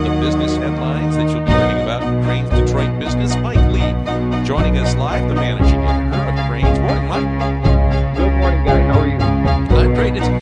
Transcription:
Already playing: D#2 D#3 F#3 D#4 D#5 F#5
0.71 A#3
0.97 D#4
1.48 B1 B2 D#3 F#3 B3 D#4 F#4 D#5 F#5, taiko
1.75 D#4 D#5 F#5
1.99 B1 B2 D#4 D#5 F#5
2.25 D#4 D#5 F#5
2.51 B1 B2 D#3 F#3 B3 D#4 F#4 D#5 F#5, taiko
2.78 D#4 D#5 F#5
3.03 B1 B2 D#4 D#5 F#5
3.30 D#4 D#5 F#5
3.54 B1 B2 D#3 F#3 B3 D#4 F#4 D#5 F#5, taiko
3.80 D#4 D#5 F#5
4.05 B1 B2 D#4 D#5 F#5
4.32 D#4 D#5 F#5
4.55 B1 B2 D#3 F#3 B3 D#4 F#4 D#5 F#5, taiko
4.83 D#4 D#5 F#5
5.08 B1 B2 D#4 D#5 F#5
5.33 D#4 D#5 F#5
5.59 C#2 C#3 G#3 C#4 F4 G#4 F5, taiko
5.86 C#4 G#4 F5
6.11 C#2 C#3 C#4 G#4 F5
6.37 C#4 G#4 F5
6.63 C#2 C#3 G#3 C#4 F4 G#4 F5, taiko
6.87 C#4 G#4 F5
7.13 C#2 C#3 C#4 G#4 F5
7.40 C#4 G#4 F5
7.64 C#2 C#3 G#3 C#4 F4 G#4 F5, taiko
7.90 C#4 G#4 F5
8.15 C#2 C#3 C#4 G#4 F5
8.42 C#4 G#4 F5
8.68 C#2 C#3 G#3 C#4 F4 G#4 F5, taiko
8.92 C#4 G#4 F5, taiko low-mid
9.19 C#2 C#3 C#4 G#4 F5, taiko low-mid
9.45 C#4 G#4 F5, taiko low
9.69 B1 B2 D#3 F#3 B3 D#4 F#4 B4 F#5, taiko
9.95 D#4 B4 F#5
10.20 B1 B2 D#4 B4 F#5

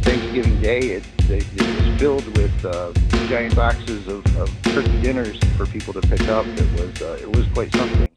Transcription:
0.03 finger snap, snare, closed hi-hat
0.43 kick, closed hi-hat
0.64 closed hi-hat
0.82 closed hi-hat
1.03 closed hi-hat
1.19 kick, closed hi-hat
1.40 closed hi-hat
1.58 finger snap, snare, closed hi-hat
1.79 kick
1.99 closed hi-hat
2.18 closed hi-hat
2.35 kick, closed hi-hat
2.59 closed hi-hat
2.73 closed hi-hat
2.95 kick, closed hi-hat
3.10 finger snap, snare, closed hi-hat
3.50 kick, closed hi-hat
3.70 closed hi-hat
3.87 closed hi-hat
4.09 closed hi-hat
4.26 kick, closed hi-hat
4.46 closed hi-hat
4.64 finger snap, snare, closed hi-hat
4.86 kick
5.04 closed hi-hat
5.25 closed hi-hat
5.41 kick, closed hi-hat
5.65 closed hi-hat
5.80 closed hi-hat
6.02 kick, closed hi-hat
6.17 finger snap, snare, closed hi-hat
6.57 kick, closed hi-hat
6.77 closed hi-hat
6.96 closed hi-hat
7.18 closed hi-hat
7.34 kick, closed hi-hat
7.55 closed hi-hat
7.72 finger snap, snare, closed hi-hat
7.94 kick

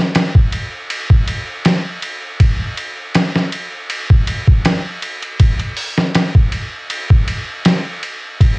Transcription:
0.15 snare, ride
0.35 kick
0.52 ride
0.90 ride
1.10 kick
1.28 ride
1.65 snare, ride
2.02 ride
2.40 kick, ride
2.77 ride
3.14 snare, ride
3.36 snare
3.52 ride
3.90 ride
4.10 kick
4.27 ride
4.48 kick
4.65 snare, ride
5.02 ride
5.23 ride
5.40 kick, ride
5.60 ride
5.77 open hi-hat
5.98 snare
6.15 snare, ride
6.35 kick
6.52 ride
6.90 ride
7.10 kick
7.28 ride
7.65 snare, ride
8.03 ride
8.40 kick, ride

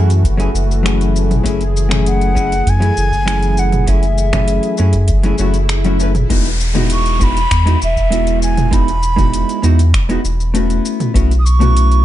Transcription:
Already playing: F#2 E3 A3 C#4 E4 F#4 G#4
0.10 closed hi-hat, shaker
0.24 F#1, kick, closed hi-hat, shaker
0.37 F#3 A3 C#4 E4 G#4, closed hi-hat, shaker
0.54 F#1, shaker
0.71 shaker
0.83 F#3 A3 C#4 E4 G#4, finger snap, closed hi-hat, shaker
1.01 closed hi-hat, shaker
1.16 G#4, shaker
1.31 closed hi-hat, mid tom, shaker
1.43 F#1 F#3 A3 C#4 E4 G#4, kick, closed hi-hat, shaker
1.61 closed hi-hat, shaker
1.77 shaker
1.89 F#3 A3 C#4 E4 G#4, finger snap, closed hi-hat, mid tom, shaker
2.06 F#5, closed hi-hat, shaker
2.21 closed hi-hat, shaker
2.35 F#3 A3 C#4 E4 G#4, kick, shaker
2.52 closed hi-hat, shaker
2.66 F#2 G#5, kick, closed hi-hat, shaker
2.80 F#3 A3 C#4 E4 G#4, closed hi-hat, shaker
2.97 F#1, shaker
3.12 kick, shaker
3.26 F#3 A3 C#4 E4 G#4, finger snap, closed hi-hat, shaker
3.43 closed hi-hat, shaker
3.58 F#5, shaker
3.72 closed hi-hat, mid tom, shaker
3.81 F#5
3.86 F#3 A3 C#4 E4 G#4 E5, kick, closed hi-hat, shaker
4.03 closed hi-hat, shaker
4.18 shaker
4.33 F#3 A3 C#4 E4 G#4, finger snap, kick, closed hi-hat, mid tom, shaker
4.48 closed hi-hat, shaker
4.63 closed hi-hat, shaker
4.78 F#2 F#3 A3 C#4 E4 G#4, shaker
4.93 kick, closed hi-hat, shaker
5.08 F#1, kick, closed hi-hat, swell, shaker
5.23 F#3 A3 C#4 E4 G#4, closed hi-hat, shaker
5.38 F#1 F#3 A3 C#4 E4 F#4, shaker
5.54 closed hi-hat, shaker
5.69 finger snap, closed hi-hat, shaker
5.84 F#3 A3 C#4 E4 F#4, closed hi-hat, shaker
5.99 F#3 A3 C#4 E4 B4, shaker
6.15 closed hi-hat, mid tom, shaker
6.30 E1 G#3 B3 D#4 E4 F#4, kick, closed hi-hat, downlifter, shaker
6.46 closed hi-hat, shaker
6.60 shaker
6.75 G#3 B3 D#4 E4 F#4, closed hi-hat, mid tom, shaker
6.90 C#6, closed hi-hat, shaker
7.06 closed hi-hat, shaker
7.19 G#3 B3 D#4 E4 F#4, kick, shaker
7.24 B5
7.37 closed hi-hat, shaker
7.51 E2, finger snap, kick, closed hi-hat, shaker
7.66 G#3 B3 D#4 E4 F#4, closed hi-hat, shaker
7.82 E1 E5, shaker
7.97 kick, shaker
8.10 G#3 B3 E4 F#4, closed hi-hat, shaker
8.27 closed hi-hat, shaker
8.43 G#5, shaker
8.57 closed hi-hat, mid tom, shaker
8.71 G#3 B3 D#4 E4 F#4 B5, kick, closed hi-hat, shaker
8.88 closed hi-hat, shaker
9.03 shaker
9.16 G#3 B3 D#4 E4 F#4, kick, closed hi-hat, mid tom, shaker
9.34 closed hi-hat, shaker
9.49 closed hi-hat, shaker
9.62 E2 G#3 B3 D#4 E4 F#4, shaker
9.79 closed hi-hat, shaker
9.93 E1, finger snap, kick, closed hi-hat, shaker
10.09 G#3 B3 D#4 E4 F#4, closed hi-hat, shaker
10.24 E1, shaker
10.40 shaker
10.54 A3 B3 C#4 E4 F#4, closed hi-hat, shaker
10.70 closed hi-hat, shaker
10.85 shaker
11.00 closed hi-hat, mid tom, shaker
11.14 B1 A3 B3 C#4 E4 F#4, kick, closed hi-hat, shaker
11.31 closed hi-hat, shaker
11.39 D#6
11.45 C#6, shaker
11.60 A3 B3 C#4 E4 F#4, closed hi-hat, mid tom, shaker
11.77 closed hi-hat, shaker
11.92 closed hi-hat, shaker

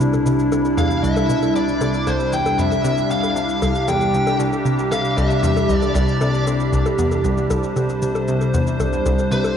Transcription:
Already playing: C2 C3 G3 D4 E4
0.00 C3, shaker
0.13 low bongo, shaker
0.26 C3, shaker
0.39 shaker
0.52 C2, low bongo, shaker
0.65 shaker
0.78 E2 F5, low bongo, shaker
0.91 shaker
1.04 C2 E5, shaker
1.17 low bongo, shaker
1.29 B2, shaker
1.43 low bongo, shaker
1.55 C3 D5, shaker
1.68 shaker
1.81 C3, low bongo, shaker
1.94 shaker
2.07 C2 C5, low bongo, shaker
2.20 shaker
2.33 E2 G5, shaker
2.46 low bongo, shaker
2.58 F2 E5, shaker
2.72 low bongo, shaker
2.84 C3, shaker
2.98 shaker
3.10 C3 G4 F5, shaker
3.23 low bongo, shaker
3.36 C3, shaker
3.49 shaker
3.62 C2, low bongo, shaker
3.75 shaker
3.88 E2 G5, low bongo, shaker
4.01 shaker
4.14 C2, shaker
4.27 low bongo, shaker
4.40 C2, shaker
4.53 low bongo, shaker
4.65 C3, shaker
4.79 shaker
4.91 C3 F5, low bongo, shaker
5.05 shaker
5.17 C2 E5, low bongo, shaker
5.31 shaker
5.43 E2, shaker
5.57 low bongo, shaker
5.69 C2, shaker
5.76 D5
5.82 low bongo, shaker
5.95 C2 D5, shaker
6.08 shaker
6.21 C3, low bongo, shaker
6.34 shaker
6.47 C3, low bongo, shaker
6.60 shaker
6.73 C2, shaker
6.86 low bongo, shaker
6.99 E2, shaker
7.11 low bongo, shaker
7.25 C2 C5, shaker
7.37 shaker
7.50 C2, low bongo, shaker
7.63 shaker
7.76 C3, low bongo, shaker
7.89 shaker
8.02 C3, shaker
8.15 low bongo, shaker
8.28 C2, shaker
8.41 low bongo, shaker
8.54 E2, shaker
8.67 shaker
8.80 C2, low bongo, shaker
8.93 shaker
9.06 C2, low bongo, shaker
9.19 shaker
9.31 C3 C5, shaker
9.44 low bongo, shaker

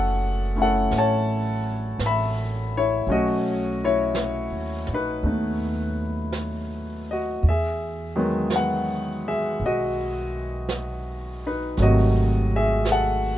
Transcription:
Already playing: F#1 E3 F#3 A3 C#4 G#4 A4 E5 F#5
0.55 A3 C#4 E4
0.62 A4 F#5
0.91 A1, brush sweep, snare
0.98 C#5 A5
1.99 A1, brush sweep, snare, hi-hat pedal
2.06 E5 B5
2.77 E4 C#5
3.07 B1 F#3 A3 C#4, brush sweep
3.12 F#4 D#5
3.84 E4 C#5
4.15 brush sweep, snare, hi-hat pedal
4.51 D#2
4.86 A#1, snare
4.93 D#4 B4
5.23 D#2 A3 B3 D#4, brush sweep
6.32 brush sweep, snare, hi-hat pedal
7.11 F#4 D#5
7.42 E2, brush sweep
7.49 G#4 E5
8.16 D#3 F#3 G#3 B3
8.50 brush sweep, snare, hi-hat pedal
8.56 B4 F#5
9.28 G#4 E5
9.60 B1, brush sweep
9.66 F#4 D#5
10.69 brush sweep, snare, hi-hat pedal
11.46 D#4 B4
11.77 G#1 C3 D#3 F#3 A3, brush sweep, snare
11.82 F#4 D#5
12.56 G#4 E5
12.85 brush sweep, snare, hi-hat pedal
12.91 A4 F#5

